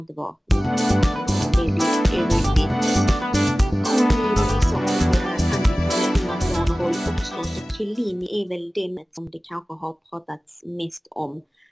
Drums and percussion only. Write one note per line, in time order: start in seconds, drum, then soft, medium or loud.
0.51 kick loud
0.51 closed hi-hat medium
0.51 tambourine medium
0.51 cabasa medium
0.65 tambourine soft
0.65 low conga loud
0.77 open hi-hat loud
0.77 tambourine loud
0.77 cabasa medium
0.89 closed hi-hat medium
0.89 tambourine soft
0.89 high conga medium
0.89 cabasa medium
1.03 kick loud
1.03 snare loud
1.03 closed hi-hat medium
1.03 tambourine medium
1.03 cabasa soft
1.28 open hi-hat loud
1.28 tambourine medium
1.28 cabasa medium
1.41 closed hi-hat medium
1.41 tambourine soft
1.41 low conga loud
1.41 cabasa medium
1.54 kick loud
1.54 closed hi-hat medium
1.54 tambourine medium
1.54 high conga medium
1.54 cabasa medium
1.67 tambourine soft
1.79 open hi-hat loud
1.79 tambourine loud
1.79 cabasa medium
1.93 closed hi-hat medium
1.93 tambourine soft
1.93 cabasa medium
2.05 kick loud
2.05 snare loud
2.05 closed hi-hat medium
2.05 tambourine medium
2.05 cabasa medium
2.19 tambourine soft
2.19 high conga medium
2.30 open hi-hat loud
2.30 tambourine loud
2.30 low conga medium
2.30 cabasa medium
2.44 closed hi-hat medium
2.44 tambourine soft
2.44 cabasa medium
2.56 kick loud
2.56 closed hi-hat medium
2.56 tambourine medium
2.56 cabasa soft
2.70 tambourine soft
2.70 low conga loud
2.82 open hi-hat loud
2.82 tambourine medium
2.82 cabasa medium
2.96 closed hi-hat medium
2.96 tambourine soft
2.96 high conga loud
2.96 cabasa medium
3.08 kick loud
3.08 snare loud
3.08 closed hi-hat medium
3.08 tambourine medium
3.08 cabasa soft
3.33 open hi-hat loud
3.33 tambourine medium
3.33 cabasa medium
3.47 closed hi-hat medium
3.47 tambourine soft
3.47 low conga medium
3.47 cabasa medium
3.59 kick loud
3.59 closed hi-hat medium
3.59 tambourine soft
3.59 high conga medium
3.59 cabasa medium
3.72 tambourine soft
3.85 open hi-hat loud
3.85 tambourine loud
3.85 cabasa medium
3.98 closed hi-hat medium
3.98 tambourine soft
3.98 cabasa medium
4.10 kick loud
4.10 snare loud
4.10 closed hi-hat medium
4.10 tambourine medium
4.10 cabasa medium
4.23 tambourine soft
4.23 high conga medium
4.36 open hi-hat loud
4.36 tambourine loud
4.36 cabasa medium
4.49 closed hi-hat medium
4.49 tambourine soft
4.49 cabasa medium
4.61 kick loud
4.61 closed hi-hat medium
4.61 tambourine medium
4.61 cabasa soft
4.75 tambourine soft
4.75 low conga medium
4.87 open hi-hat loud
4.87 tambourine loud
4.87 cabasa medium
5.00 closed hi-hat medium
5.00 tambourine soft
5.00 high conga loud
5.00 cabasa medium
5.13 kick loud
5.13 snare loud
5.13 closed hi-hat medium
5.13 tambourine medium
5.13 cabasa medium
5.38 open hi-hat loud
5.38 tambourine medium
5.38 cabasa medium
5.52 closed hi-hat medium
5.52 tambourine soft
5.52 low conga loud
5.52 cabasa medium
5.64 kick loud
5.64 closed hi-hat medium
5.64 tambourine medium
5.64 high conga medium
5.64 cabasa soft
5.78 tambourine soft
5.90 open hi-hat loud
5.90 tambourine medium
5.90 cabasa medium
6.03 closed hi-hat medium
6.03 tambourine soft
6.03 cabasa medium
6.15 kick loud
6.15 snare loud
6.15 closed hi-hat medium
6.15 tambourine medium
6.15 cabasa medium
6.29 tambourine soft
6.29 high conga loud
6.41 open hi-hat loud
6.41 tambourine medium
6.41 low conga medium
6.41 cabasa medium
6.54 closed hi-hat medium
6.54 tambourine soft
6.54 cabasa medium
6.67 kick loud
6.67 closed hi-hat medium
6.67 tambourine medium
6.67 cabasa medium
6.80 tambourine soft
6.80 low conga medium
6.93 open hi-hat loud
6.93 tambourine medium
6.93 cabasa medium
7.05 closed hi-hat medium
7.05 tambourine soft
7.05 high conga loud
7.05 cabasa medium
7.18 kick loud
7.18 snare loud
7.18 closed hi-hat medium
7.18 tambourine soft
7.18 cabasa medium
7.32 tambourine soft
7.43 open hi-hat loud
7.43 tambourine medium
7.43 cabasa medium
7.56 closed hi-hat medium
7.56 tambourine soft
7.56 low conga loud
7.56 cabasa medium
7.69 kick loud
7.69 closed hi-hat medium
7.69 tambourine medium
7.69 high conga medium
7.69 cabasa soft
7.82 tambourine soft
7.95 open hi-hat loud
7.95 tambourine loud
7.95 cabasa loud
8.08 closed hi-hat medium
8.08 cabasa medium
8.21 kick loud
8.21 snare loud
8.21 closed hi-hat medium
8.21 tambourine soft
8.21 cabasa medium
8.34 tambourine soft
8.34 high conga medium
8.46 open hi-hat loud
8.46 tambourine medium
8.46 cabasa medium
8.59 closed hi-hat medium
8.59 tambourine soft
8.59 cabasa medium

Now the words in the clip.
inte vara, men och, och väldigt, är väldigt kunnig inom vissa områden att han kan komma in och få en roll också. Så Chiellini är väl den som det kanske har pratats mest om